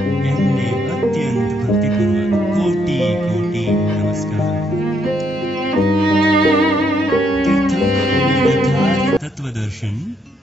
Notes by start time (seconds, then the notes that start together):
Already playing: G2 C4 G4
0.06 C#3
0.38 G3
0.71 G4
1.03 A#3 A#4
1.35 G4
1.67 G#2 G#3
1.99 F4
2.31 G3 D#4
2.64 F3 F4
2.99 C5
3.34 F4
3.65 G#2 D#3
4.03 D#4
4.38 D#3
4.70 A#3 F4
5.05 C4 C5
5.42 F4
5.74 G2 D#4
6.10 G3
6.44 C#4 G4 A#4
6.78 C#4
7.08 C#4 G4 A#4
7.46 G3
7.74 C4
7.80 G2
8.12 C#3
8.44 C#3 G4 A#4
8.75 C4
8.79 G3
9.07 C#4
9.13 C#4 G4 A#4